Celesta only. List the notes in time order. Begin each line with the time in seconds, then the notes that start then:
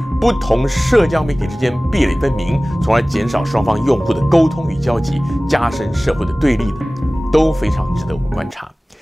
Already playing: C6
0.23 A#5
0.33 C6
0.54 A#5
0.77 C6
0.98 A#5
1.41 G#5
1.73 C6
1.95 A#5
2.06 C6
2.27 A#5
2.49 A#5
2.70 C6
3.14 C#6
3.36 C6
3.68 A#5
3.78 C6
4.01 A#5
4.22 C6
4.43 A#5
4.87 G#5
5.19 C6
5.40 A#5
5.51 C6
5.73 A#5
5.94 F6
6.16 C6
6.59 C#6
6.81 C6
7.14 A#5
7.24 C6
7.45 A#5
7.67 C6
7.89 A#5
8.32 G#5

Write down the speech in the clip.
不同社交媒体之间壁垒分明，从而减少双方用户的沟通与交集，加深社会的对立呢？都非常值得我们观察。